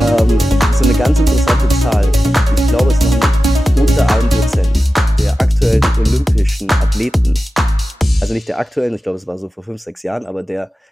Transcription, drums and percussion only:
0.07 closed hi-hat, shaker
0.18 kick, closed hi-hat, shaker
0.29 closed hi-hat, shaker
0.40 open hi-hat, ride, shaker
0.51 closed hi-hat, shaker
0.62 kick, clap, closed hi-hat, shaker
0.73 closed hi-hat, shaker
0.83 open hi-hat, ride, shaker
0.94 closed hi-hat, shaker
1.05 kick, closed hi-hat, shaker
1.16 closed hi-hat, shaker
1.27 open hi-hat, ride, shaker
1.38 closed hi-hat, shaker
1.49 kick, clap, closed hi-hat, shaker
1.60 closed hi-hat, shaker
1.70 open hi-hat, ride, shaker
1.81 closed hi-hat, shaker
1.92 kick, closed hi-hat, shaker
2.03 closed hi-hat, shaker
2.14 open hi-hat, ride, shaker
2.25 closed hi-hat, shaker
2.36 kick, clap, closed hi-hat, shaker
2.46 closed hi-hat, shaker
2.57 open hi-hat, ride, shaker
2.68 closed hi-hat, shaker
2.79 kick, closed hi-hat, shaker
2.90 closed hi-hat, shaker
3.01 open hi-hat, ride, shaker
3.12 closed hi-hat, shaker
3.23 kick, clap, closed hi-hat, shaker
3.33 closed hi-hat, shaker
3.44 open hi-hat, ride, shaker
3.55 closed hi-hat, shaker
3.66 kick, closed hi-hat, shaker
3.77 closed hi-hat, shaker
3.88 open hi-hat, ride, shaker
3.99 closed hi-hat, shaker
4.10 kick, clap, closed hi-hat, shaker
4.20 closed hi-hat, shaker
4.31 open hi-hat, ride, shaker
4.42 closed hi-hat, shaker
4.53 kick, closed hi-hat
4.64 closed hi-hat
4.75 open hi-hat
4.86 closed hi-hat
4.96 kick, clap, closed hi-hat
5.07 closed hi-hat
5.18 open hi-hat
5.29 closed hi-hat
5.40 kick, closed hi-hat
5.51 closed hi-hat
5.62 open hi-hat
5.73 closed hi-hat
5.83 kick, clap, closed hi-hat
5.94 closed hi-hat
6.05 open hi-hat
6.16 closed hi-hat
6.27 kick, closed hi-hat
6.38 closed hi-hat
6.49 open hi-hat
6.60 closed hi-hat
6.70 kick, clap, closed hi-hat
6.81 closed hi-hat
6.92 open hi-hat
7.03 closed hi-hat
7.14 kick, closed hi-hat
7.25 closed hi-hat
7.36 open hi-hat
7.46 closed hi-hat
7.57 kick, clap, closed hi-hat
7.68 closed hi-hat
7.79 open hi-hat
7.90 closed hi-hat
8.01 kick, crash

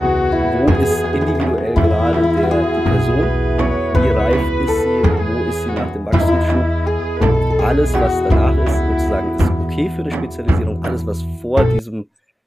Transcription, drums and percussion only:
0.31 tombak ka
0.68 tombak dum, frame drum
1.04 tombak tek
1.22 tombak ka
1.40 tombak tek, frame drum
1.58 tombak ka
1.77 tombak dum, frame drum
2.13 tombak tek, frame drum
2.86 tombak dum, frame drum
3.22 tombak ka
3.58 tombak tek, frame drum
3.95 tombak dum, frame drum
4.31 tombak tek, frame drum
5.03 tombak dum, frame drum
5.40 tombak ka
5.76 tombak tek, frame drum
6.13 tombak dum, frame drum
6.49 tombak tek, frame drum
7.21 tombak dum, frame drum
7.58 tombak ka
7.94 tombak tek, frame drum
8.30 tombak dum, frame drum
8.67 tombak tek, frame drum
9.39 tombak dum, frame drum
9.75 tombak ka
10.12 tombak tek, frame drum
10.48 tombak dum, frame drum
10.66 tombak ka
10.84 tombak tek, frame drum
11.57 tombak dum, frame drum

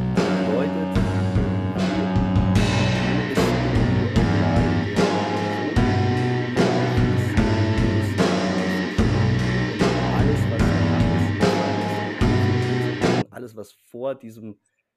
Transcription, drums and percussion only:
0.15 snare, open hi-hat
0.95 kick, open hi-hat
1.35 kick
1.77 snare
2.16 kick
2.36 kick
2.55 kick, crash
2.95 crash
3.35 snare, crash
3.75 kick, crash
4.16 kick, crash
4.56 kick, crash
4.96 snare, crash
5.36 crash
5.76 kick, crash
6.17 crash
6.57 snare, crash
6.97 kick, crash
7.37 kick, crash
7.78 kick, crash
8.18 snare, crash
8.58 crash
8.98 kick, crash
9.39 crash
9.79 snare, crash
10.19 kick, crash
10.59 kick, crash
11.00 kick, crash
11.41 snare, crash
11.81 crash
12.21 kick, crash
12.62 crash
13.02 snare, crash

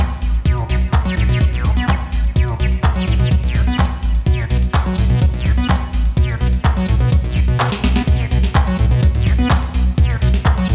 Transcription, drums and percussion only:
0.10 closed hi-hat
0.22 open hi-hat
0.34 closed hi-hat
0.46 kick, closed hi-hat
0.58 closed hi-hat
0.70 open hi-hat
0.82 closed hi-hat
0.93 kick, clap, closed hi-hat
1.06 closed hi-hat
1.17 open hi-hat
1.29 closed hi-hat
1.41 kick, closed hi-hat
1.53 closed hi-hat
1.65 kick, open hi-hat
1.77 closed hi-hat
1.88 kick, clap, closed hi-hat
2.01 closed hi-hat
2.12 open hi-hat
2.24 closed hi-hat
2.36 kick, closed hi-hat
2.48 closed hi-hat
2.60 open hi-hat
2.72 closed hi-hat
2.84 kick, clap, closed hi-hat
2.96 closed hi-hat
3.08 open hi-hat
3.20 closed hi-hat
3.31 kick, closed hi-hat
3.44 closed hi-hat
3.55 kick, open hi-hat
3.67 closed hi-hat
3.79 kick, clap, closed hi-hat
3.91 closed hi-hat
4.03 open hi-hat
4.15 closed hi-hat
4.26 kick, closed hi-hat
4.39 closed hi-hat
4.50 open hi-hat
4.63 closed hi-hat
4.74 kick, clap, closed hi-hat
4.86 closed hi-hat
4.98 open hi-hat
5.10 closed hi-hat
5.22 kick, closed hi-hat
5.34 closed hi-hat
5.46 kick, open hi-hat
5.58 closed hi-hat
5.69 kick, clap, closed hi-hat
5.82 closed hi-hat
5.93 open hi-hat
6.05 closed hi-hat
6.17 kick, closed hi-hat
6.29 closed hi-hat
6.41 open hi-hat
6.53 closed hi-hat
6.65 kick, clap, closed hi-hat
6.77 open hi-hat
6.89 open hi-hat
7.01 closed hi-hat
7.12 kick, closed hi-hat
7.24 closed hi-hat
7.36 kick, open hi-hat
7.48 closed hi-hat
7.60 clap, closed hi-hat
7.72 snare, closed hi-hat
7.84 snare, open hi-hat
7.96 snare, closed hi-hat
8.07 kick, closed hi-hat, crash
8.20 closed hi-hat
8.31 open hi-hat
8.43 snare, closed hi-hat
8.55 kick, clap, closed hi-hat
8.67 closed hi-hat
8.79 open hi-hat
8.91 closed hi-hat
9.03 kick, closed hi-hat
9.15 closed hi-hat, mid tom
9.27 kick, open hi-hat
9.50 kick, clap, closed hi-hat
9.62 closed hi-hat
9.74 open hi-hat
9.98 kick, closed hi-hat
10.10 closed hi-hat
10.22 open hi-hat
10.34 snare, closed hi-hat
10.46 kick, clap, closed hi-hat
10.58 closed hi-hat
10.69 open hi-hat

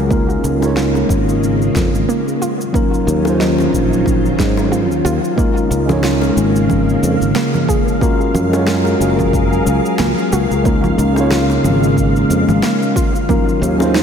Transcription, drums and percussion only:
0.11 kick, cabasa
0.30 cabasa
0.44 cabasa
0.62 high bongo, cabasa
0.77 snare, cabasa
0.95 high bongo, cabasa
1.09 kick, cabasa
1.29 cabasa
1.43 cabasa
1.62 cabasa
1.75 kick, snare, cabasa
1.95 cabasa
2.10 cabasa
2.28 cabasa
2.42 cabasa
2.61 cabasa
2.74 kick, cabasa
2.94 cabasa
3.08 cabasa
3.25 high bongo, cabasa
3.41 snare, cabasa
3.58 high bongo, cabasa
3.73 kick, cabasa
3.93 cabasa
4.06 kick, cabasa
4.26 cabasa
4.39 kick, snare, cabasa
4.57 high bongo, cabasa
4.73 cabasa
4.92 cabasa
5.06 cabasa
5.24 cabasa
5.38 kick, cabasa
5.57 cabasa
5.72 cabasa
5.89 high bongo, low conga, cabasa
6.04 snare, cabasa
6.22 high bongo, cabasa
6.38 cabasa
6.56 cabasa
6.70 kick, low conga, cabasa
6.89 cabasa
7.03 cabasa
7.22 cabasa
7.36 snare, cabasa
7.54 low conga, cabasa
7.68 kick, cabasa
7.88 cabasa
8.01 kick, cabasa
8.21 cabasa
8.35 low conga, cabasa
8.53 high bongo, cabasa
8.67 snare, cabasa
8.85 high bongo, cabasa
9.01 cabasa
9.19 kick, low conga, cabasa
9.33 kick, cabasa
9.53 cabasa
9.67 cabasa
9.85 cabasa
9.99 snare, low conga, cabasa
10.18 cabasa
10.33 cabasa
10.51 cabasa
10.65 kick, cabasa
10.84 low conga, cabasa
10.99 cabasa
11.16 high bongo, cabasa
11.31 snare, cabasa
11.50 high bongo, cabasa
11.64 low conga, cabasa
11.83 cabasa
11.97 kick, cabasa
12.16 cabasa
12.31 cabasa
12.49 low conga, cabasa
12.63 snare, cabasa
12.82 cabasa
12.96 kick, cabasa
13.15 cabasa
13.29 kick, low conga, cabasa
13.49 cabasa
13.63 cabasa
13.80 high bongo, cabasa
13.95 snare, cabasa

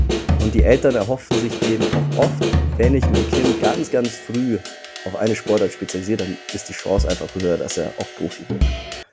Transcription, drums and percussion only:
0.09 snare
0.29 floor tom
0.39 snare, hi-hat pedal
0.59 kick
0.70 snare
0.89 snare
1.00 hi-hat pedal
1.31 snare
1.50 snare
1.61 snare, hi-hat pedal
1.80 snare
1.93 high tom
2.11 snare
2.22 hi-hat pedal, high tom
2.41 snare
2.53 floor tom
2.72 floor tom
2.82 floor tom, hi-hat pedal
3.02 floor tom
3.14 snare
3.33 snare
3.43 snare, hi-hat pedal
3.63 snare
3.74 ride
4.04 hi-hat pedal, ride
4.34 ride
4.65 hi-hat pedal, ride
4.84 ride
4.96 ride
5.26 hi-hat pedal, ride
5.46 snare
5.57 ride
5.88 hi-hat pedal, ride
6.19 ride
6.49 hi-hat pedal, ride
6.79 ride
6.98 kick
7.10 hi-hat pedal, ride
7.28 ride
7.40 ride
7.70 hi-hat pedal, ride
8.00 ride
8.30 hi-hat pedal
8.50 mid tom
8.61 kick, crash
8.92 hi-hat pedal, ride

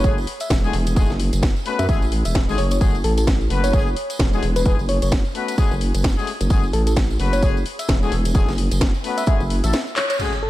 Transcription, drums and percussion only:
0.04 kick, closed hi-hat, tambourine
0.18 tambourine
0.27 open hi-hat
0.40 closed hi-hat, tambourine
0.50 kick, snare, closed hi-hat, tambourine
0.64 tambourine
0.73 open hi-hat
0.87 closed hi-hat, tambourine
0.96 kick, closed hi-hat, tambourine
1.10 snare, tambourine
1.20 open hi-hat
1.33 closed hi-hat, tambourine
1.43 kick, snare, closed hi-hat, tambourine
1.56 tambourine
1.66 open hi-hat
1.79 closed hi-hat, tambourine
1.89 kick, closed hi-hat, tambourine
2.02 tambourine
2.12 open hi-hat
2.25 closed hi-hat, tambourine
2.35 kick, snare, closed hi-hat
2.49 tambourine
2.58 open hi-hat
2.71 closed hi-hat, tambourine
2.81 kick, closed hi-hat, tambourine
2.95 tambourine
3.04 open hi-hat
3.17 closed hi-hat, tambourine
3.27 kick, snare, closed hi-hat, tambourine
3.41 tambourine
3.50 open hi-hat
3.64 closed hi-hat, tambourine
3.73 kick, closed hi-hat, tambourine
3.87 tambourine
3.96 open hi-hat
4.10 closed hi-hat, tambourine
4.19 kick, snare, closed hi-hat, tambourine
4.33 tambourine
4.43 open hi-hat
4.56 closed hi-hat, tambourine
4.65 kick, closed hi-hat, tambourine
4.79 tambourine
4.89 open hi-hat
5.02 closed hi-hat, tambourine
5.11 kick, snare, closed hi-hat, tambourine
5.25 tambourine
5.35 open hi-hat
5.48 closed hi-hat, tambourine
5.58 kick, closed hi-hat, tambourine
5.71 tambourine
5.81 open hi-hat
5.95 closed hi-hat, tambourine
6.04 kick, snare, closed hi-hat, tambourine
6.19 tambourine
6.27 open hi-hat
6.41 closed hi-hat, tambourine
6.50 kick, closed hi-hat, tambourine
6.64 tambourine
6.73 open hi-hat
6.87 closed hi-hat, tambourine
6.96 kick, snare, closed hi-hat, tambourine
7.10 tambourine
7.20 open hi-hat
7.33 closed hi-hat, tambourine
7.43 kick, closed hi-hat, tambourine
7.57 tambourine
7.66 open hi-hat
7.79 closed hi-hat, tambourine
7.88 kick, snare, closed hi-hat, tambourine
8.03 tambourine
8.12 open hi-hat
8.25 closed hi-hat, tambourine
8.34 kick, closed hi-hat, tambourine
8.48 snare, tambourine
8.58 open hi-hat
8.71 closed hi-hat, tambourine
8.81 kick, snare, closed hi-hat, tambourine
8.94 tambourine
9.04 open hi-hat
9.18 closed hi-hat, tambourine
9.26 kick, closed hi-hat, tambourine
9.40 tambourine
9.50 open hi-hat
9.64 closed hi-hat, tambourine
9.73 snare, closed hi-hat, tambourine
9.87 tambourine
9.96 clap, open hi-hat
10.10 closed hi-hat, tambourine
10.20 tambourine, crash
10.32 tambourine

